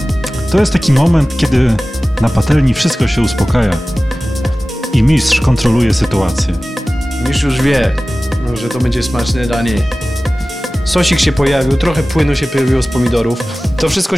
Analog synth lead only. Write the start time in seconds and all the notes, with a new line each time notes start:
0.10 D#5
0.82 C5
1.79 C5
2.03 D#5
2.76 D#5
3.00 F5
3.51 D#5
3.72 D#5
3.96 C5
4.69 A#4
5.66 C5
5.90 D#5
6.62 D#5
6.86 F5
7.59 D#5
7.83 D#5
8.56 C5
9.77 D#5
10.25 F5
10.74 D#5
11.47 A#4
11.71 C5
12.20 D#5
12.44 D#5
13.40 C5
13.59 F5
13.64 D#5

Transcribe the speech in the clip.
To jest taki moment, kiedy na patelni wszystko się uspokaja i mistrz kontroluje sytuację. Mistrz już wie, że to będzie smaczne danie. Sosik się pojawił, trochę płynu się pojawiło z pomidorów. To wszystko